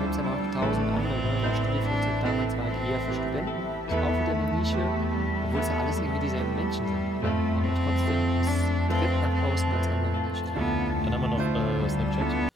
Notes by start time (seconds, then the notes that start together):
Already playing: D2 D3 F3 G3 A3 D4 E4 F4 A4 B4 C5 D5 A5 E6
0.22 G3
0.61 A1 A2 E3 A3 C4 E4 A4 B4 E5 B5
1.03 C4
1.23 A1
1.43 A1 C4 E4 A4 B4 C5
1.84 D4
2.24 A2 E3 C4 E4 A4 B4
2.67 C4
3.07 C4 E4 G4 B4
3.47 B3 C4 E4 A4
3.88 E2 E3 A3 B3 E4 A4 E5
3.92 E3 E4 A4 B4
4.31 A3
4.51 E2
4.72 E2 A3 B3 E4 G4
5.13 G3
5.54 E3 A3 B3 E4 A4
5.58 B4
5.95 G3
6.38 A3 B3 E4 G4
6.80 G3
7.21 F2 F3 A3 C4 F4 A4 A5
7.26 F4 A4
7.63 C4
7.86 F2
8.06 F2 A3 C4 F4 A4
8.47 D4
8.88 F3 A3 C4 F4 A4 B4
9.33 C4
9.72 A3 C4 F4 B4
10.14 C4 F4 A4
10.55 D2 D3 B3 D4 E4 F4 A4 D5 E6
10.98 A3
11.17 D2
11.37 D2 D4 E4 F4 C5
11.79 G3
12.19 B3 D4 E4 F4 A4